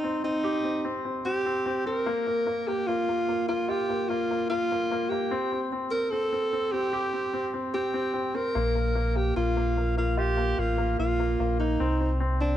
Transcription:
0.00 0.04 C4 medium
0.00 0.22 C4 soft
0.00 0.21 D#4 medium
0.24 0.63 C4 soft
0.24 1.02 D#4 medium
0.44 2.02 G4 medium
0.64 0.83 C4 soft
0.85 1.04 C4 soft
1.05 1.24 C4 soft
1.25 1.45 C4 soft
1.25 1.82 G4 medium
1.46 1.65 C4 soft
1.66 1.85 C4 soft
1.86 2.06 C4 soft
1.86 2.69 A#4 medium
2.06 2.26 A#3 medium
2.27 2.45 A#3 soft
2.47 2.67 A#3 soft
2.67 2.87 A#3 soft
2.67 2.89 G4 medium
2.87 3.07 A#3 soft
2.87 3.48 F4 medium
3.09 3.27 A#3 soft
3.29 3.47 A#3 soft
3.48 3.88 A#3 soft
3.48 3.70 F4 medium
3.69 5.27 F4 soft
3.69 4.11 G4 medium
3.89 4.09 A#3 soft
4.09 4.29 A#3 soft
4.09 4.49 F4 medium
4.31 4.49 A#3 soft
4.50 4.70 A#3 soft
4.50 5.11 F4 medium
4.72 4.90 A#3 soft
4.91 5.10 A#3 soft
5.10 5.31 A#3 soft
5.10 5.64 G4 medium
5.31 5.51 C4 medium
5.52 5.71 C4 soft
5.72 5.91 C4 soft
5.91 6.11 C4 soft
5.91 6.12 A#4 medium
6.11 6.31 C4 soft
6.11 6.73 A4 medium
6.33 6.52 C4 soft
6.53 6.72 C4 soft
6.72 7.12 C4 soft
6.72 7.54 G4 medium
6.93 8.51 G4 medium
7.14 7.32 C4 soft
7.33 7.52 C4 soft
7.54 7.73 C4 soft
7.74 7.93 C4 soft
7.74 8.37 G4 medium
7.94 8.12 C4 soft
8.14 8.33 C4 soft
8.35 8.55 C4 soft
8.35 9.18 A#4 medium
8.55 9.33 A#1 loud
8.55 8.74 A#3 medium
8.75 8.94 A#3 soft
8.95 9.14 A#3 soft
9.16 9.35 A#3 soft
9.16 9.36 G4 medium
9.36 10.54 A#1 medium
9.36 9.55 A#3 soft
9.36 9.93 F4 medium
9.57 9.76 A#3 soft
9.77 9.96 A#3 soft
9.97 10.36 A#3 soft
9.97 10.20 F4 medium
10.17 11.76 F4 soft
10.17 10.61 G4 medium
10.37 10.57 A#3 soft
10.58 10.96 A1 medium
10.58 10.76 A#3 soft
10.58 10.99 F4 medium
10.78 10.98 A#3 soft
10.99 11.37 A#1 medium
10.99 11.18 A#3 soft
10.99 11.56 F4 medium
11.20 11.38 A#3 soft
11.40 11.77 A#1 medium
11.40 11.59 A#3 soft
11.60 11.80 A#3 soft
11.60 12.10 D#4 medium
11.80 12.56 C2 medium
11.80 11.99 C4 medium
12.00 12.19 C4 soft
12.20 12.39 C4 soft
12.41 12.56 C4 soft
12.41 12.56 D4 medium

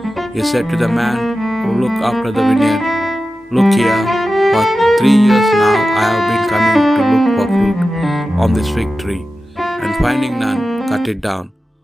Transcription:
0.04 0.09 A3 medium
0.16 0.24 F4 medium
0.40 0.64 D4 medium
0.63 0.88 E3 medium
0.88 1.01 A#3 medium
1.03 1.14 A3 medium
1.13 1.37 A#3 medium
1.38 1.61 A3 medium
1.63 1.87 G3 medium
1.86 2.09 A3 medium
2.10 2.18 A#3 medium
2.35 2.58 C4 medium
2.59 2.82 D4 medium
2.84 3.06 E4 medium
3.57 3.81 G3 loud
3.82 4.05 E4 medium
4.06 4.29 F4 medium
4.30 4.53 G4 medium
4.53 4.78 A4 loud
4.78 5.02 A#4 medium
5.04 5.27 G#3 loud
5.30 5.53 A4 loud
5.52 5.77 G#4 loud
5.75 6.01 E4 medium
6.01 6.51 F4 medium
6.50 6.75 E4 loud
6.75 7.00 D4 loud
7.00 7.25 C4 medium
7.26 7.51 A#3 medium
7.50 7.76 G3 medium
7.75 7.89 F3 medium
7.90 8.03 E3 medium
8.03 8.29 D3 medium
8.30 8.55 F2 medium
8.54 9.07 D2 medium
9.57 9.82 F4 medium
9.82 10.08 E4 medium
10.06 10.32 D4 medium
10.32 10.57 C4 medium
10.56 10.83 A#3 medium
10.81 11.06 C4 medium

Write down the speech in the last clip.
He said to the man who looked after the vineyard, Look here, for three years now I have been coming to look for fruit on this fig tree, and finding none, cut it down.